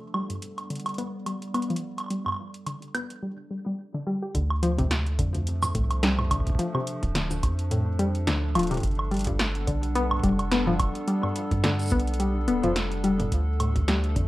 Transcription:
Already playing: ambient pad G3 B3 D4 A4
0.14 synth arpeggio sound G3, high woodblock
0.30 synth arpeggio sound G2, closed hi-hat
0.42 closed hi-hat
0.58 closed hi-hat, high woodblock
0.70 synth arpeggio sound D3, closed hi-hat
0.75 closed hi-hat
0.80 closed hi-hat
0.86 closed hi-hat, high woodblock
0.89 closed hi-hat
0.94 closed hi-hat
0.98 synth arpeggio sound B3, closed hi-hat
1.26 synth arpeggio sound G3, closed hi-hat, high woodblock
1.42 closed hi-hat
1.54 synth arpeggio sound B3, closed hi-hat, high woodblock
1.62 closed hi-hat
1.70 synth arpeggio sound F3, closed hi-hat
1.76 closed hi-hat
1.98 closed hi-hat, high woodblock
2.00 high woodblock
2.04 high woodblock
2.06 high woodblock
2.08 synth arpeggio sound G3, closed hi-hat, high woodblock
2.26 synth arpeggio sound G2, high woodblock
2.28 high woodblock
2.34 high woodblock
2.36 high woodblock
2.54 closed hi-hat
2.67 synth arpeggio sound D3, closed hi-hat, high woodblock
2.82 closed hi-hat
2.95 synth arpeggio sound B3, closed hi-hat, high woodblock
3.10 closed hi-hat
3.23 synth arpeggio sound G3
3.51 synth arpeggio sound G3
3.66 synth arpeggio sound G3
3.94 synth arpeggio sound D3
4.07 synth arpeggio sound G3
4.22 synth arpeggio sound G4
4.35 analog synth bass D2, synth arpeggio sound D3, ambient pad F3 A3 D4 A4, kick, closed hi-hat
4.50 high woodblock
4.63 synth arpeggio sound F3, closed hi-hat
4.78 synth arpeggio sound C3, kick, closed hi-hat, mid tom
4.91 snare, closed hi-hat
5.07 closed hi-hat
5.19 analog synth bass F2, synth arpeggio sound D3, kick, closed hi-hat
5.34 synth arpeggio sound D2, closed hi-hat
5.47 closed hi-hat
5.63 mid tom, cabasa, high woodblock
5.75 analog synth bass C2, synth arpeggio sound A2, kick, closed hi-hat
5.91 closed hi-hat, high woodblock
6.03 synth arpeggio sound G3, snare, closed hi-hat
6.19 mid tom, high woodblock
6.31 synth arpeggio sound D3, kick, closed hi-hat, high woodblock
6.36 kick
6.40 kick
6.47 kick, closed hi-hat
6.50 kick
6.55 kick
6.59 synth arpeggio sound F3, closed hi-hat
6.75 synth arpeggio sound C3, high woodblock
6.87 closed hi-hat
7.03 analog synth bass D1, kick, closed hi-hat, mid tom
7.15 synth arpeggio sound D3, snare, closed hi-hat
7.31 synth arpeggio sound D2, closed hi-hat, cabasa
7.43 analog synth bass F2, kick, closed hi-hat, high woodblock
7.59 closed hi-hat
7.71 synth arpeggio sound A2, closed hi-hat
7.99 synth arpeggio sound G3, closed hi-hat
8.15 closed hi-hat
8.27 analog synth bass D2, synth arpeggio sound D3, snare, closed hi-hat
8.55 analog synth bass D1, synth arpeggio sound F3, closed hi-hat, high woodblock
8.59 closed hi-hat
8.63 closed hi-hat
8.67 synth arpeggio sound C3, closed hi-hat
8.71 closed hi-hat
8.74 closed hi-hat
8.77 closed hi-hat, mid tom
8.80 analog synth bass G1, ambient pad B3, kick, closed hi-hat
8.83 ambient pad G3, closed hi-hat
8.87 closed hi-hat
8.91 closed hi-hat
8.95 closed hi-hat, high woodblock
9.11 synth arpeggio sound G3, closed hi-hat
9.14 closed hi-hat
9.17 closed hi-hat
9.19 closed hi-hat
9.21 closed hi-hat
9.24 closed hi-hat
9.27 synth arpeggio sound G2, kick, closed hi-hat, mid tom
9.39 snare, closed hi-hat
9.55 closed hi-hat
9.67 analog synth bass B1, synth arpeggio sound D3, kick, closed hi-hat
9.83 closed hi-hat
9.95 synth arpeggio sound B3, closed hi-hat
10.11 mid tom, high woodblock
10.19 mid tom
10.23 analog synth bass F1, synth arpeggio sound G3, kick, closed hi-hat
10.29 mid tom
10.39 closed hi-hat, high woodblock
10.52 synth arpeggio sound B3, snare, closed hi-hat
10.67 synth arpeggio sound F3, mid tom
10.80 kick, closed hi-hat, high woodblock
10.95 closed hi-hat
11.08 synth arpeggio sound G3, closed hi-hat
11.23 synth arpeggio sound G2, high woodblock
11.36 closed hi-hat
11.51 analog synth bass G2, kick, closed hi-hat, mid tom
11.64 synth arpeggio sound D3, snare, closed hi-hat
11.79 closed hi-hat, cabasa
11.81 cabasa
11.86 cabasa
11.88 cabasa
11.90 analog synth bass B1, synth arpeggio sound B3, kick, closed hi-hat, cabasa
12.00 closed hi-hat
12.07 closed hi-hat
12.14 closed hi-hat
12.20 synth arpeggio sound G3, closed hi-hat
12.48 analog synth bass D1, synth arpeggio sound B3, closed hi-hat
12.63 analog synth bass F1, synth arpeggio sound F3, closed hi-hat, mid tom
12.76 snare, closed hi-hat
12.92 closed hi-hat
13.04 synth arpeggio sound G3, closed hi-hat
13.20 synth arpeggio sound G2, closed hi-hat, mid tom
13.32 analog synth bass D2, ambient pad F3 A3, kick, closed hi-hat
13.60 synth arpeggio sound A2, closed hi-hat, high woodblock
13.76 kick, closed hi-hat, mid tom
13.88 synth arpeggio sound G3, snare, closed hi-hat
14.04 closed hi-hat
14.16 analog synth bass F2, synth arpeggio sound D3, kick, closed hi-hat

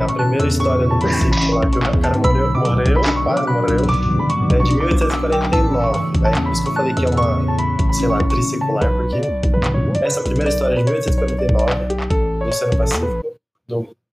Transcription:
Already playing: synth keys A2 C#3 E3 C#4, ambient pad A3 C#4 E4 C#5, synth bell E6
0.08 grand piano C#6, closed hi-hat
0.18 grand piano A5, synth bell F#6
0.39 808-style bass E2, synth keys C#3, synth bell E6, closed hi-hat
0.50 closed hi-hat
0.55 closed hi-hat
0.60 synth keys A2, grand piano C#6, synth bell C#6, closed hi-hat
0.65 closed hi-hat
0.80 synth keys C#3
0.91 grand piano A5
1.01 synth keys E3, grand piano B5, closed hi-hat
1.21 808-style bass A1, kick, closed hi-hat
1.32 grand piano B5
1.42 synth keys C#4, closed hi-hat
1.52 grand piano C#6
1.62 808-style bass A1, kick, cross-stick
1.73 grand piano C#6, closed hi-hat
1.83 clap
1.93 808-style bass E2, kick
2.04 synth keys C#3, grand piano A5, closed hi-hat
2.14 808-style bass A2, closed hi-hat
2.24 808-style bass B1, synth keys B2, ambient pad B3 D4 F#4 D5, grand piano B5, synth bell E6, kick, closed hi-hat
2.45 synth keys D3
2.55 808-style bass D3, grand piano D6
2.65 synth keys F#3, grand piano D6, closed hi-hat
2.70 808-style bass B1
2.86 808-style bass B1, kick, closed hi-hat
2.96 grand piano B5
3.06 synth keys D4, clap, closed hi-hat
3.16 grand piano C#6
3.27 808-style bass F#3
3.37 grand piano D6, closed hi-hat
3.47 grand piano B5, synth bell F#6
3.68 808-style bass B1, synth keys D3, synth bell E6, closed hi-hat
3.78 closed hi-hat
3.83 closed hi-hat
3.88 synth keys B2, grand piano D6, synth bell D6, closed hi-hat
3.94 closed hi-hat
4.09 synth keys D3
4.19 grand piano B5
4.29 synth keys F#3, grand piano C#6, closed hi-hat
4.50 808-style bass B1, kick, closed hi-hat
4.60 grand piano C#6
4.71 synth keys D4, closed hi-hat
4.81 grand piano D6
4.91 808-style bass B1, kick
5.01 grand piano D6, closed hi-hat
5.12 synth bell E6, clap
5.32 synth keys D3, grand piano G5, synth bell D6, closed hi-hat
5.43 clap
5.53 808-style bass A1, synth keys A2, ambient pad A3 C#4 E4 C#5, grand piano A5, synth bell E6, kick, closed hi-hat
5.73 synth keys C#3
5.84 grand piano C#6
5.94 synth keys E3, grand piano C#6, closed hi-hat
6.15 808-style bass A1, kick, closed hi-hat
6.25 grand piano A5
6.35 808-style bass E2, synth keys C#4, clap, closed hi-hat
6.45 grand piano B5
6.51 808-style bass A1
6.66 grand piano C#6, closed hi-hat
6.76 grand piano A5, synth bell F#6
6.97 808-style bass E2, synth keys C#3, synth bell E6, closed hi-hat
7.07 closed hi-hat
7.12 closed hi-hat
7.17 synth keys A2, grand piano C#6, synth bell C#6, closed hi-hat
7.22 closed hi-hat
7.38 synth keys C#3
7.48 grand piano A5
7.58 synth keys E3, grand piano B5, closed hi-hat
7.79 808-style bass A1, kick, closed hi-hat
7.89 grand piano B5
7.99 synth keys C#4, closed hi-hat
8.09 grand piano C#6
8.20 808-style bass A1, kick, cross-stick
8.30 grand piano C#6, closed hi-hat
8.61 synth keys C#3, grand piano A5
8.81 808-style bass B1, grand piano B4, kick, closed hi-hat
9.12 808-style bass D3, grand piano D5
9.22 grand piano D5, closed hi-hat
9.28 808-style bass B1
9.43 808-style bass B1, kick, closed hi-hat
9.53 grand piano B4
9.64 clap, closed hi-hat
9.74 grand piano C#5
9.84 808-style bass F#3
9.95 grand piano D5, closed hi-hat
10.05 grand piano B4
10.26 808-style bass B1, closed hi-hat
10.36 closed hi-hat
10.41 closed hi-hat
10.46 grand piano D5, closed hi-hat
10.51 closed hi-hat
10.77 grand piano B4
10.87 grand piano C#5, closed hi-hat
11.08 808-style bass B1, kick, closed hi-hat
11.18 grand piano C#5
11.28 closed hi-hat
11.38 grand piano D5
11.49 808-style bass B1, kick
11.59 grand piano D5, closed hi-hat
11.69 clap
11.90 grand piano G4, closed hi-hat
12.00 clap
12.10 808-style bass A1, grand piano A4, kick, closed hi-hat
12.41 grand piano C#5
12.51 grand piano C#5, closed hi-hat
12.72 808-style bass A1, kick, closed hi-hat
12.82 grand piano A4
12.93 808-style bass E2, clap, closed hi-hat
13.03 grand piano B4
13.08 808-style bass A1

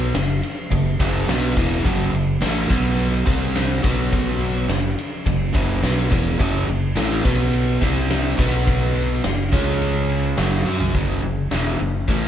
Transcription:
Already playing: fingered electric bass B1, overdriven electric guitar B2 F#3 B3
0.14 fingered electric bass F#1, overdriven electric guitar F#2 C#3, snare, ride
0.43 ride
0.71 fingered electric bass F#1, overdriven electric guitar F#2 C#3, kick, ride
1.00 fingered electric bass F#1, overdriven electric guitar F#2 C#3 F#3, kick, ride
1.27 fingered electric bass B1, overdriven electric guitar B2 F#3 B3, snare, ride
1.56 fingered electric bass E1, overdriven electric guitar E2 B2 E3, kick, ride
1.84 fingered electric bass F#1, overdriven electric guitar F#2 C#3 F#3, kick, ride
2.13 fingered electric bass F#1, overdriven electric guitar F#2 C#3, ride
2.41 fingered electric bass A1, overdriven electric guitar A2 E3 A3, snare, ride
2.69 fingered electric bass B1, overdriven electric guitar B2 F#3 B3, kick, ride
2.99 ride
3.26 fingered electric bass C2, overdriven electric guitar C3 G3 C4, kick, ride
3.56 snare, ride
3.83 fingered electric bass B1, overdriven electric guitar B2 F#3 B3, kick, ride
4.13 kick, ride
4.41 ride
4.67 fingered electric bass F#1, overdriven electric guitar F#2 C#3, snare, ride
4.98 ride
5.26 fingered electric bass F#1, overdriven electric guitar F#2 C#3, kick, ride
5.53 fingered electric bass F#1, overdriven electric guitar F#2 C#3 F#3, kick, ride
5.82 fingered electric bass B1, overdriven electric guitar B2 F#3 B3, snare, ride
6.10 fingered electric bass E1, overdriven electric guitar E2 B2 E3, kick, ride
6.39 fingered electric bass F#1, overdriven electric guitar F#2 C#3 F#3, kick, ride
6.68 fingered electric bass F#1, overdriven electric guitar F#2 C#3, ride
6.96 fingered electric bass A1, overdriven electric guitar A2 E3 A3, snare, ride
7.23 fingered electric bass B1, overdriven electric guitar B2 F#3 B3, kick, ride
7.53 ride
7.81 fingered electric bass C2, overdriven electric guitar C3 G3 C4, kick, ride
7.96 snare
8.11 snare, ride
8.37 fingered electric bass B1, overdriven electric guitar B2 F#3 B3, kick, ride
8.53 snare
8.67 kick, ride
8.95 ride
9.24 fingered electric bass F#1, overdriven electric guitar F#2 C#3, snare, ride
9.52 fingered electric bass C#2, overdriven electric guitar C#3 G#3 C#4, kick, ride
9.82 ride
10.09 ride
10.37 fingered electric bass F#1, overdriven electric guitar F#2 C#3 F#3, snare, ride
10.65 fingered electric bass F#2, overdriven electric guitar F#3 C#4 F#4, snare
10.80 floor tom
10.94 fingered electric bass F#1, overdriven electric guitar F#2 C#3 F#3, kick, open hi-hat
11.22 fingered electric bass F#1, overdriven electric guitar F#2 C#3, open hi-hat
11.51 fingered electric bass E1, overdriven electric guitar E2 B2 E3, snare, open hi-hat
11.79 fingered electric bass F#1, overdriven electric guitar F#2 C#3, open hi-hat
12.08 fingered electric bass A1, overdriven electric guitar A2 E3 A3, kick, open hi-hat

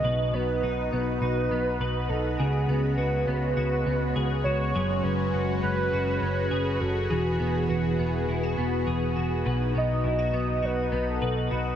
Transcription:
Already playing: clean electric guitar B3 F#4, soft synth lead D#5
0.04 picked electric bass B1, clean electric guitar B2 B4, analog synth pad B3 D#4 F#4
0.33 picked electric bass B1, clean electric guitar B3, soft synth lead B4
0.62 picked electric bass B1, clean electric guitar D#4
0.93 picked electric bass B1, clean electric guitar B3, soft synth lead B4
1.21 picked electric bass B1, clean electric guitar D#4
1.51 picked electric bass B1, clean electric guitar B3
1.80 picked electric bass B1, clean electric guitar B4
2.09 picked electric bass B1, clean electric guitar D#4, soft synth lead A4
2.38 picked electric bass C#2, clean electric guitar C#3 G#4, analog synth pad C#3 G#3, soft synth lead G#4
2.69 picked electric bass C#2, clean electric guitar B3
2.97 picked electric bass C#2, clean electric guitar F#4, soft synth lead B4
3.27 picked electric bass C#2, clean electric guitar B3
3.57 picked electric bass C#2, clean electric guitar F#4
3.86 picked electric bass C#2, clean electric guitar B3
4.16 picked electric bass C#2, clean electric guitar G#4
4.44 picked electric bass C#2, clean electric guitar F#4, soft synth lead C#5
4.74 picked electric bass F#1, clean electric guitar F#3 G#4, analog synth pad C#4
5.04 picked electric bass F#1, clean electric guitar C#4, soft synth lead B4
5.33 picked electric bass F#1, clean electric guitar F#4
5.62 picked electric bass F#1, clean electric guitar C#4, soft synth lead B4
5.93 picked electric bass F#1, clean electric guitar F#4
6.22 picked electric bass F#1, clean electric guitar C#4
6.51 picked electric bass F#1, clean electric guitar G#4
6.80 picked electric bass F#1, clean electric guitar F#4, soft synth lead A4
7.09 picked electric bass E1, clean electric guitar E3 G#4, analog synth pad E3 B3 G#4, soft synth lead G#4
7.40 picked electric bass E1, clean electric guitar B3
7.68 picked electric bass E1, clean electric guitar F#4, soft synth lead B4
7.99 picked electric bass E1, clean electric guitar B3
8.28 picked electric bass E1, clean electric guitar E4
8.43 clean electric guitar F#4
8.58 picked electric bass E1, clean electric guitar B3
8.87 picked electric bass E1, clean electric guitar G#4
9.16 picked electric bass E1, clean electric guitar F#4
9.46 picked electric bass B1, clean electric guitar B2 B4, analog synth pad D#4
9.75 picked electric bass B1, clean electric guitar B3, soft synth lead D#5
10.04 picked electric bass B1, clean electric guitar E4, soft synth lead D#5
10.19 clean electric guitar F#4
10.33 picked electric bass B1, clean electric guitar B3
10.63 picked electric bass B1, clean electric guitar F#4, soft synth lead B4
10.92 picked electric bass B1, clean electric guitar B3
11.09 soft synth lead A4
11.22 picked electric bass B1, clean electric guitar B4
11.51 picked electric bass B1, clean electric guitar F#4, soft synth lead B4

